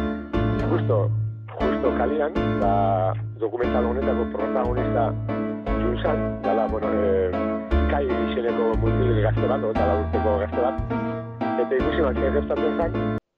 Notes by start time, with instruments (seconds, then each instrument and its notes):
0.33 upright bass A1, upright piano A3 D4 F4
0.59 upright bass A1
1.60 upright bass D2, upright piano A3 D4 E4
1.84 upright piano A3 D4 F4
2.35 upright bass A1, upright piano A3 D4 F4
2.62 upright bass A1
3.63 upright bass D2, upright piano A3 D4 F4
4.01 upright piano A3 D4 F4
4.39 upright piano A3 D4 E4
4.65 upright bass A1
4.77 upright piano A3 D4 E4
5.29 upright piano A3 D4 E4
5.66 upright bass A1, upright piano A3 C#4 E4
6.05 upright piano A3 C#4 E4
6.43 upright piano A3 C#4 G4
6.69 upright bass E2
6.82 upright piano A3 C#4 E4
7.33 upright piano A3 C#4 E4
7.71 upright bass D2, upright piano A3 D4 F4
8.09 upright piano A3 D4 F4
8.47 upright piano A3 D4 F4
8.73 upright bass A1
8.86 upright piano A3 D4 F4
9.37 upright piano A3 D4 F4
9.75 upright bass E2, upright piano A#3 E4 G4
10.13 upright piano A#3 E4 G4
10.52 upright piano A#3 E4 G4
10.78 upright bass A#2
10.90 upright piano A#3 E4 A#4
11.41 upright piano A#3 E4 G4
11.79 upright bass D2, upright piano A3 D4 F4
12.16 upright piano A3 D4 F4
12.56 upright piano A3 D4 F4
12.82 upright bass A1
12.94 upright piano A3 D4 F4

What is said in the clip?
bai ama. Justo, justo kalian, ba, dokumental honetako protagonista junzan, dala, bueno, e, kai izeneko mutil gazte bat, eta urteko gazte bat, Mhm. eta ikusi ban zer gertatzen zan,